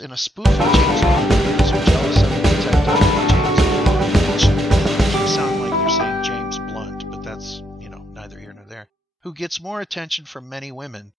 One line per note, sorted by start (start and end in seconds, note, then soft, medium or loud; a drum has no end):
0.45 0.54 G1 medium
0.45 0.60 G2 medium
0.45 0.60 D3 medium
0.45 0.60 G3 medium
0.45 0.61 B3 medium
0.45 0.60 D4 medium
0.45 0.58 G4 loud
0.45 0.54 B4 loud
0.45 0.54 D5 medium
0.45 0.54 G5 loud
0.45 kick loud
0.45 snare soft
0.58 0.74 B3 soft
0.58 0.75 D4 medium
0.58 0.74 G4 medium
0.58 0.68 B4 loud
0.58 0.74 B4 medium
0.58 0.68 D5 medium
0.58 0.68 G5 loud
0.58 muted upright bass stroke medium
0.58 snare soft
0.63 0.74 G3 soft
0.67 snare soft
0.72 0.83 B1 medium
0.72 0.88 G2 medium
0.72 0.89 D3 medium
0.72 0.89 G3 medium
0.72 0.88 B3 medium
0.72 0.87 D4 medium
0.72 0.88 G4 medium
0.72 0.82 B4 medium
0.72 0.89 B4 medium
0.72 0.82 D5 medium
0.72 0.82 G5 medium
0.72 kick medium
0.72 snare loud
0.72 hi-hat pedal medium
0.76 0.86 G4 medium
0.87 1.00 G3 soft
0.87 1.02 B3 soft
0.87 1.03 D4 medium
0.87 1.01 F4 medium
0.87 1.02 G4 medium
0.87 1.02 A4 medium
0.87 0.97 B4 medium
0.87 0.97 D5 medium
0.87 0.97 F#5 medium
0.87 muted upright bass stroke medium
0.87 snare soft
1.01 1.11 B1 medium
1.01 1.16 G3 medium
1.01 1.17 B3 medium
1.01 1.16 D4 medium
1.01 1.16 F4 medium
1.01 1.15 G4 medium
1.01 1.17 A4 medium
1.01 1.11 B4 medium
1.01 1.11 D5 medium
1.01 1.11 F#5 medium
1.01 kick loud
1.01 snare soft
1.10 snare soft
1.16 1.30 G3 medium
1.16 1.31 B3 medium
1.16 1.31 D4 medium
1.16 1.31 G4 medium
1.16 1.72 G4 medium
1.16 1.25 B4 medium
1.16 1.25 D5 medium
1.16 1.25 G5 medium
1.16 snare soft
1.30 1.40 G1 loud
1.30 1.45 G2 medium
1.30 1.45 D3 medium
1.30 1.45 G3 medium
1.30 1.45 B3 medium
1.30 1.44 D4 medium
1.30 1.43 G4 medium
1.30 1.39 B4 loud
1.30 1.39 D5 medium
1.30 1.39 G5 loud
1.30 kick medium
1.30 snare loud
1.30 hi-hat pedal medium
1.44 1.58 G3 soft
1.44 1.59 B3 medium
1.44 1.59 D4 soft
1.44 1.59 G4 medium
1.44 1.53 B4 medium
1.44 1.53 D5 medium
1.44 1.54 G5 medium
1.44 muted upright bass stroke medium
1.44 snare soft
1.58 1.68 G1 medium
1.58 1.73 G2 medium
1.58 1.74 D3 medium
1.58 1.74 G3 medium
1.58 1.74 B3 medium
1.58 1.72 D4 medium
1.58 1.71 G4 medium
1.58 1.68 B4 loud
1.58 1.68 D5 loud
1.58 1.68 G5 loud
1.58 kick loud
1.58 snare soft
1.72 1.83 D2 medium
1.72 1.87 G3 medium
1.72 1.88 B3 medium
1.72 1.88 D4 medium
1.72 1.87 G4 medium
1.72 1.82 B4 loud
1.72 1.82 D5 loud
1.72 1.82 G5 loud
1.72 snare soft
1.81 snare soft
1.86 1.96 E2 medium
1.86 2.02 G2 medium
1.86 2.02 D3 loud
1.86 2.03 G3 medium
1.86 2.03 B3 loud
1.86 2.02 D4 medium
1.86 2.01 G4 medium
1.86 1.96 B4 medium
1.86 1.96 D5 medium
1.86 1.96 G5 medium
1.86 kick medium
1.86 snare loud
1.86 hi-hat pedal medium
2.01 2.16 B3 medium
2.01 2.17 D4 medium
2.01 2.16 G4 medium
2.01 2.10 B4 medium
2.01 2.10 D5 medium
2.01 2.10 E5 medium
2.01 muted upright bass stroke medium
2.01 snare soft
2.05 2.14 G3 medium
2.15 2.25 G2 medium
2.15 2.30 G3 medium
2.15 2.31 B3 medium
2.15 2.30 D4 medium
2.15 2.29 G4 medium
2.15 2.25 B4 medium
2.15 2.24 D5 medium
2.15 2.25 G5 loud
2.15 kick loud
2.15 snare soft
2.23 snare soft
2.30 2.44 G3 medium
2.30 2.44 B3 medium
2.30 2.45 D4 medium
2.30 2.45 G4 medium
2.30 2.39 B4 medium
2.30 2.39 D5 medium
2.30 2.40 G5 loud
2.30 muted upright bass stroke medium
2.30 snare soft
2.44 2.54 E2 medium
2.44 2.59 G2 loud
2.44 2.59 D3 medium
2.44 2.59 G3 medium
2.44 2.59 B3 medium
2.44 2.59 D4 loud
2.44 2.57 G4 loud
2.44 2.53 B4 loud
2.44 2.53 D5 loud
2.44 2.53 G5 loud
2.44 kick medium
2.44 snare loud
2.44 hi-hat pedal medium
2.57 2.74 B3 medium
2.57 2.74 D4 medium
2.57 2.73 G4 medium
2.57 2.67 B4 medium
2.57 2.67 D5 medium
2.57 2.67 G5 medium
2.57 muted upright bass stroke medium
2.57 snare soft
2.62 2.73 G3 soft
2.73 2.82 D2 medium
2.73 2.87 D3 medium
2.73 2.88 F#3 medium
2.73 2.88 C4 medium
2.73 2.87 D4 medium
2.73 2.81 A4 loud
2.73 2.85 A4 medium
2.73 2.81 D5 loud
2.73 2.82 F#5 loud
2.73 kick loud
2.73 snare soft
2.87 3.01 C4 soft
2.87 3.01 D4 medium
2.87 3.02 D4 soft
2.87 3.01 A4 soft
2.87 2.96 A4 medium
2.87 3.01 B4 medium
2.87 2.96 D5 medium
2.87 2.96 F#5 loud
2.87 muted upright bass stroke medium
2.87 snare soft
2.94 snare soft
3.00 3.10 F#2 medium
3.00 3.16 D3 medium
3.00 3.16 F#3 medium
3.00 3.16 C4 medium
3.00 3.15 D4 medium
3.00 3.16 D4 medium
3.00 3.09 A4 medium
3.00 3.14 A4 medium
3.00 3.16 B4 medium
3.00 3.10 D5 medium
3.00 3.10 F#5 medium
3.00 kick medium
3.00 snare loud
3.00 hi-hat pedal medium
3.14 3.30 D4 medium
3.14 3.30 F#4 medium
3.14 3.23 A4 medium
3.14 3.30 A4 medium
3.14 3.24 D5 medium
3.14 3.24 E5 medium
3.14 muted upright bass stroke medium
3.14 snare soft
3.19 3.29 C4 soft
3.29 3.39 F#2 medium
3.29 3.44 F#3 medium
3.29 3.45 C4 medium
3.29 3.44 D4 medium
3.29 3.44 F#4 medium
3.29 3.38 A4 medium
3.29 3.45 A4 medium
3.29 3.42 A4 medium
3.29 3.38 D5 medium
3.29 3.38 F#5 medium
3.29 kick loud
3.29 snare soft
3.43 3.58 C4 soft
3.43 3.59 D4 medium
3.43 4.00 F#4 medium
3.43 3.58 A4 medium
3.43 3.52 A4 medium
3.43 3.53 D5 medium
3.43 3.53 F#5 medium
3.43 muted upright bass stroke medium
3.43 snare soft
3.58 3.67 D2 loud
3.58 3.73 D3 medium
3.58 3.73 F#3 medium
3.58 3.73 C4 medium
3.58 3.73 D4 medium
3.58 3.67 A4 loud
3.58 3.71 A4 medium
3.58 3.67 D5 medium
3.58 3.67 F#5 loud
3.58 kick medium
3.58 snare loud
3.58 hi-hat pedal medium
3.72 3.87 C4 soft
3.72 3.87 D4 medium
3.72 3.81 A4 medium
3.72 3.87 A4 medium
3.72 3.81 D5 medium
3.72 3.81 F#5 medium
3.72 muted upright bass stroke medium
3.72 snare soft
3.85 3.95 G1 medium
3.85 4.01 G2 medium
3.85 4.01 D3 loud
3.85 4.01 G3 medium
3.85 4.01 B3 loud
3.85 4.00 D4 medium
3.85 3.99 G4 loud
3.85 3.95 B4 loud
3.85 3.95 D5 loud
3.85 3.95 G5 loud
3.85 kick loud
3.85 snare soft
3.99 4.09 D2 medium
3.99 4.14 B3 soft
3.99 4.15 D4 medium
3.99 4.15 G4 medium
3.99 4.09 B4 loud
3.99 4.09 D5 loud
3.99 4.09 G5 loud
3.99 snare soft
4.04 4.14 G3 medium
4.04 snare soft
4.14 4.24 E2 medium
4.14 4.29 G2 medium
4.14 4.29 D3 medium
4.14 4.29 G3 medium
4.14 4.29 B3 medium
4.14 4.28 D4 loud
4.14 4.27 G4 loud
4.14 4.23 B4 medium
4.14 4.23 D5 medium
4.14 4.23 G5 medium
4.14 kick medium
4.14 snare loud
4.14 hi-hat pedal medium
4.28 4.42 B3 medium
4.28 4.44 D4 medium
4.28 4.43 G4 medium
4.28 4.37 B4 medium
4.28 4.37 D5 medium
4.28 4.37 A5 loud
4.28 muted upright bass stroke medium
4.28 snare soft
4.32 4.41 G3 soft
4.41 4.52 G2 medium
4.41 4.57 G3 medium
4.41 4.58 B3 medium
4.41 4.57 D4 medium
4.41 4.51 B4 loud
4.41 4.51 D5 medium
4.41 4.52 G5 loud
4.41 kick loud
4.41 snare soft
4.46 4.55 G4 medium
4.56 4.72 G3 medium
4.56 4.72 B3 medium
4.56 4.72 D4 medium
4.56 4.71 G4 medium
4.56 4.66 B4 medium
4.56 4.66 D5 medium
4.56 4.66 G5 medium
4.56 muted upright bass stroke medium
4.56 snare soft
4.70 4.80 E2 medium
4.70 4.86 G2 medium
4.70 4.86 D3 medium
4.70 4.86 G3 medium
4.70 4.87 B3 medium
4.70 4.86 D4 loud
4.70 4.80 B4 loud
4.70 4.80 D5 loud
4.70 4.80 G5 loud
4.70 kick medium
4.70 snare medium
4.70 hi-hat pedal medium
4.74 4.85 G4 medium
4.85 5.01 B3 medium
4.85 5.01 D4 medium
4.85 5.00 G4 medium
4.85 4.94 B4 medium
4.85 4.94 D5 medium
4.85 4.94 G5 medium
4.85 muted upright bass stroke medium
4.85 snare medium
4.89 5.02 G3 soft
4.95 8.45 G2 medium
4.95 8.35 B4 medium
4.95 8.37 D5 medium
5.00 8.38 G1 medium
5.00 8.50 D3 medium
5.00 8.53 G3 medium
5.00 8.40 G5 medium
5.00 kick loud
5.00 snare loud
5.00 open hi-hat medium
5.07 8.57 B3 medium
5.07 8.61 D4 medium
5.14 8.64 G4 medium
5.14 5.69 G4 loud
5.72 5.85 E4 medium
5.87 6.00 E4 medium
6.00 8.74 G4 loud